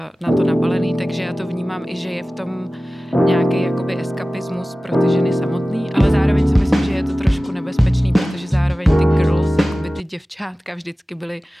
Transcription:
0.26 3.10 B2 medium
0.26 3.10 E3 medium
0.26 3.11 A3 medium
0.31 3.12 D4 medium
0.31 3.13 G4 medium
3.13 4.89 C3 medium
3.13 4.90 F3 medium
3.13 4.91 A#3 medium
3.18 4.91 D#4 medium
3.18 4.92 G4 medium
4.92 6.00 C3 medium
4.92 6.00 F3 medium
4.92 6.01 A#3 medium
4.92 6.01 D#4 soft
4.92 6.01 G4 medium
5.97 8.81 C#3 medium
5.97 8.81 F#3 medium
5.97 8.82 B3 medium
5.97 kick medium
5.97 closed hi-hat medium
6.01 7.24 D2 medium
6.01 8.83 E4 medium
6.01 8.84 A4 medium
6.38 closed hi-hat medium
6.55 kick medium
6.55 closed hi-hat soft
6.72 snare medium
6.72 closed hi-hat medium
7.09 closed hi-hat medium
7.27 kick medium
7.27 closed hi-hat soft
7.44 closed hi-hat medium
7.79 8.11 B1 medium
7.79 kick medium
7.79 closed hi-hat medium
7.99 closed hi-hat soft
8.15 snare medium
8.15 closed hi-hat medium
8.50 8.69 C#2 medium
8.50 closed hi-hat medium
8.70 closed hi-hat soft
8.86 10.00 D#2 medium
8.86 10.00 D#3 medium
8.86 10.00 G#3 medium
8.86 10.00 C#4 medium
8.86 kick medium
8.86 closed hi-hat medium
8.92 10.00 F#4 medium
8.92 10.00 A#4 medium
9.24 closed hi-hat medium
9.42 closed hi-hat soft
9.59 snare medium
9.59 closed hi-hat medium
9.95 closed hi-hat medium

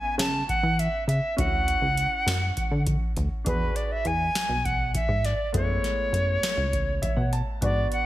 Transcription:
0.00 1.34 B3 medium
0.00 1.34 C#4 medium
0.00 1.35 F#4 medium
0.00 0.18 G#5 medium
0.18 0.43 C#3 loud
0.18 0.47 A5 medium
0.18 snare loud
0.18 closed hi-hat medium
0.49 0.81 F#5 loud
0.49 kick medium
0.49 closed hi-hat medium
0.63 0.88 E3 medium
0.79 1.07 E5 loud
0.79 closed hi-hat medium
1.07 1.20 C#3 loud
1.07 1.35 E5 medium
1.07 closed hi-hat medium
1.37 1.75 D2 medium
1.37 3.41 C#4 medium
1.37 3.42 E4 medium
1.37 3.42 F#4 medium
1.37 2.83 F#5 loud
1.37 kick loud
1.37 closed hi-hat medium
1.68 closed hi-hat medium
1.82 2.07 C#2 medium
1.98 closed hi-hat medium
2.26 2.51 F#2 loud
2.26 snare loud
2.26 closed hi-hat medium
2.57 kick medium
2.57 closed hi-hat medium
2.71 2.96 D3 medium
2.87 kick loud
2.87 closed hi-hat medium
3.17 3.29 D2 loud
3.17 kick medium
3.17 closed hi-hat medium
3.44 3.71 E2 loud
3.44 5.49 D4 medium
3.44 5.50 F#4 soft
3.44 5.50 G#4 medium
3.44 3.77 B4 medium
3.44 kick loud
3.44 closed hi-hat medium
3.76 3.93 D5 medium
3.76 closed hi-hat medium
3.92 4.08 E5 medium
4.05 4.30 E2 medium
4.05 4.67 G#5 medium
4.05 closed hi-hat medium
4.35 snare loud
4.35 closed hi-hat medium
4.49 4.98 B1 medium
4.65 4.95 F#5 medium
4.65 kick medium
4.65 closed hi-hat medium
4.95 5.27 E5 medium
4.95 kick medium
4.95 closed hi-hat medium
5.08 5.33 G#2 medium
5.25 5.54 D5 medium
5.25 snare soft
5.25 closed hi-hat medium
5.52 5.79 F#2 medium
5.52 7.58 G#3 medium
5.52 7.57 A3 medium
5.52 7.58 B3 medium
5.52 7.58 E4 medium
5.52 7.29 C#5 medium
5.52 kick medium
5.52 closed hi-hat medium
5.84 snare soft
5.84 closed hi-hat medium
6.12 6.37 F#2 medium
6.12 closed hi-hat medium
6.43 snare medium
6.43 closed hi-hat medium
6.57 7.07 C#2 medium
6.73 kick medium
6.73 closed hi-hat medium
7.02 7.16 E5 medium
7.02 kick medium
7.02 closed hi-hat medium
7.16 7.42 B2 medium
7.16 7.31 F#5 medium
7.33 7.60 A5 medium
7.33 closed hi-hat medium
7.61 7.87 G#2 loud
7.61 8.05 B3 medium
7.61 8.05 D4 medium
7.61 8.05 F#4 medium
7.61 7.90 D5 medium
7.61 kick loud
7.61 closed hi-hat medium
7.92 8.05 F#5 medium
7.92 closed hi-hat medium

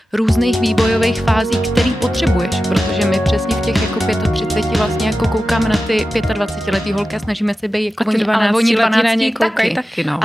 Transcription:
0.28 0.37 F#2 medium
0.28 4.21 C#3 medium
0.28 8.18 F#3 medium
0.28 6.20 A#3 medium
0.28 4.21 F#4 medium
0.28 1.05 F#4 loud
0.28 kick loud
0.28 closed hi-hat medium
0.41 closed hi-hat soft
0.53 0.62 F#2 medium
0.53 closed hi-hat medium
0.66 0.75 F#2 medium
0.66 closed hi-hat medium
0.78 0.87 F#2 loud
0.78 kick loud
0.78 snare loud
0.78 closed hi-hat medium
0.91 0.99 F#2 medium
0.91 closed hi-hat soft
1.03 1.12 F#2 medium
1.03 1.27 A#4 medium
1.03 closed hi-hat medium
1.15 1.24 F#1 medium
1.15 closed hi-hat medium
1.28 1.37 F#2 loud
1.28 1.79 A#4 loud
1.28 kick loud
1.28 closed hi-hat soft
1.40 closed hi-hat soft
1.53 1.62 F#2 medium
1.53 snare soft
1.53 closed hi-hat medium
1.65 1.74 F#1 medium
1.65 closed hi-hat medium
1.77 1.86 F#2 loud
1.77 2.28 C5 loud
1.77 kick loud
1.77 snare loud
1.77 closed hi-hat medium
1.90 closed hi-hat soft
2.02 2.11 F#2 medium
2.02 closed hi-hat medium
2.15 2.23 C#2 medium
2.15 closed hi-hat medium
2.27 2.36 C#2 loud
2.27 3.48 F#3 medium
2.27 3.48 C#4 medium
2.27 3.48 F#4 medium
2.27 2.78 A#4 loud
2.27 3.48 A#4 medium
2.27 3.48 F#5 loud
2.27 kick loud
2.27 closed hi-hat medium
2.39 closed hi-hat soft
2.52 2.61 F#2 medium
2.52 closed hi-hat medium
2.64 2.73 F#2 medium
2.64 closed hi-hat soft
2.76 2.85 F#2 loud
2.76 3.01 C#5 loud
2.76 kick loud
2.76 snare loud
2.76 closed hi-hat medium
2.89 2.98 F#2 medium
2.89 closed hi-hat soft
3.01 3.10 F#2 medium
3.01 3.96 C#5 loud
3.01 closed hi-hat medium
3.14 3.23 F#2 medium
3.14 closed hi-hat medium
3.26 3.35 C#2 loud
3.26 kick loud
3.26 closed hi-hat medium
3.39 closed hi-hat soft
3.51 3.60 C#2 medium
3.51 3.97 F#3 medium
3.51 3.97 C#4 medium
3.51 3.97 F#4 medium
3.51 3.97 A#4 medium
3.51 3.97 F#5 medium
3.51 closed hi-hat medium
3.63 3.72 C#2 medium
3.63 closed hi-hat medium
3.76 3.85 F#2 loud
3.76 kick loud
3.76 snare loud
3.76 closed hi-hat medium
3.88 closed hi-hat soft
4.00 4.09 F#2 medium
4.00 4.22 C#4 medium
4.00 4.22 F#4 medium
4.00 4.22 A#4 medium
4.00 4.22 F#5 loud
4.00 closed hi-hat medium
4.13 4.22 F#2 medium
4.13 closed hi-hat medium
4.25 4.34 D#2 loud
4.25 5.96 D#3 medium
4.25 8.18 D#3 medium
4.25 5.96 D#4 medium
4.25 5.96 F#4 medium
4.25 5.01 F#4 loud
4.25 5.96 A#4 medium
4.25 5.96 F5 medium
4.25 8.18 F5 medium
4.25 kick loud
4.25 closed hi-hat soft
4.38 closed hi-hat soft
4.50 4.59 D#2 medium
4.50 closed hi-hat medium
4.62 4.71 D#2 medium
4.62 closed hi-hat soft
4.75 4.84 D#2 loud
4.75 kick loud
4.75 snare loud
4.75 closed hi-hat medium
4.87 4.96 D#2 medium
4.87 closed hi-hat soft
5.00 5.09 D#2 medium
5.00 5.49 A#4 loud
5.00 closed hi-hat medium
5.12 5.21 A#1 medium
5.12 closed hi-hat soft
5.24 5.33 D#2 loud
5.24 kick loud
5.24 closed hi-hat soft
5.37 closed hi-hat soft
5.49 5.58 D#2 medium
5.49 5.95 A#4 loud
5.49 snare soft
5.49 closed hi-hat medium
5.61 5.70 A#1 medium
5.61 closed hi-hat soft
5.74 5.83 D#2 loud
5.74 kick loud
5.74 snare loud
5.74 closed hi-hat medium
5.86 closed hi-hat soft
5.99 6.08 D#2 medium
5.99 6.15 D#3 medium
5.99 6.15 D#4 medium
5.99 6.15 F#4 medium
5.99 6.15 A#4 medium
5.99 6.15 F5 medium
5.99 closed hi-hat medium
6.11 6.20 A#1 medium
6.11 closed hi-hat soft
6.23 6.32 A#1 loud
6.23 7.45 D#3 loud
6.23 8.20 C4 medium
6.23 7.45 D#4 medium
6.23 7.45 F#4 medium
6.23 7.45 A#4 medium
6.23 7.68 D#5 loud
6.23 7.45 F5 loud
6.23 kick loud
6.23 closed hi-hat soft
6.36 closed hi-hat soft
6.48 6.57 D#2 loud
6.48 closed hi-hat medium
6.61 6.70 D#2 medium
6.61 closed hi-hat soft
6.73 6.82 D#2 loud
6.73 kick loud
6.73 snare loud
6.73 closed hi-hat medium
6.86 6.94 D#2 medium
6.86 closed hi-hat soft
6.98 7.07 D#2 medium
6.98 closed hi-hat medium
7.10 7.19 D#2 medium
7.10 closed hi-hat soft
7.23 7.32 A#1 loud
7.23 kick loud
7.23 closed hi-hat soft
7.35 closed hi-hat soft
7.47 7.56 D#2 medium
7.47 closed hi-hat medium
7.60 7.69 D#2 medium
7.60 kick medium
7.60 closed hi-hat soft
7.72 7.81 D#2 loud
7.72 kick loud
7.72 snare loud
7.72 closed hi-hat soft
7.85 closed hi-hat soft
7.97 8.06 D#2 medium
7.97 closed hi-hat medium
8.09 8.18 A#1 medium
8.09 closed hi-hat medium

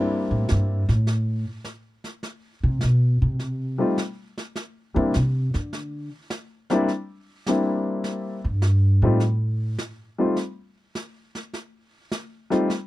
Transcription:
0.00 0.81 G3 soft
0.00 0.81 A#3 soft
0.00 0.81 C4 soft
0.00 0.82 D4 soft
0.00 0.82 E4 medium
0.31 0.49 A2 medium
0.49 0.88 G2 medium
0.49 snare medium
0.89 1.43 A2 medium
0.89 snare soft
1.07 brush sweep soft
1.07 snare soft
1.64 snare medium
2.04 snare soft
2.23 brush sweep soft
2.23 snare soft
2.63 2.81 C3 medium
2.81 3.21 B2 medium
2.81 snare medium
3.22 3.76 C3 medium
3.39 brush sweep medium
3.39 snare soft
3.78 3.95 G3 medium
3.78 3.96 A3 soft
3.78 3.96 C4 soft
3.78 3.96 D#4 soft
3.78 3.97 F4 medium
3.98 snare medium
4.38 snare soft
4.56 brush sweep soft
4.56 snare soft
4.94 5.14 D3 medium
4.94 5.12 G3 soft
4.94 5.12 A#3 soft
4.94 5.12 C4 soft
4.94 5.12 D4 soft
4.94 5.13 E4 medium
5.14 5.54 C3 medium
5.14 snare medium
5.54 6.08 D3 medium
5.54 snare soft
5.73 brush sweep soft
5.73 snare soft
6.30 snare medium
6.70 6.87 G3 medium
6.70 6.87 A#3 medium
6.70 6.87 C4 medium
6.70 6.88 D4 medium
6.70 6.88 E4 medium
6.70 snare soft
6.88 brush sweep soft
6.88 snare soft
7.46 8.37 G3 medium
7.46 8.37 A#3 soft
7.46 8.38 C4 soft
7.46 8.38 D4 soft
7.46 8.38 E4 medium
7.46 snare medium
8.04 brush sweep soft
8.04 snare soft
8.44 8.99 G2 medium
8.62 snare medium
9.02 9.75 A2 medium
9.02 9.19 G3 medium
9.02 9.19 A3 soft
9.02 9.20 C4 medium
9.02 9.20 D#4 medium
9.02 9.20 F4 medium
9.20 brush sweep soft
9.20 snare soft
9.78 snare medium
10.18 10.35 G3 medium
10.18 10.35 A3 soft
10.18 10.36 C4 soft
10.18 10.36 D#4 soft
10.18 10.36 F4 medium
10.36 brush sweep soft
10.36 snare soft
10.95 snare medium
11.35 snare soft
11.53 brush sweep soft
11.53 snare soft
12.12 snare medium
12.50 12.67 G3 medium
12.50 12.67 A3 medium
12.50 12.68 C4 medium
12.50 12.68 D#4 medium
12.50 12.68 F4 medium
12.50 snare soft
12.70 brush sweep soft
12.70 snare soft

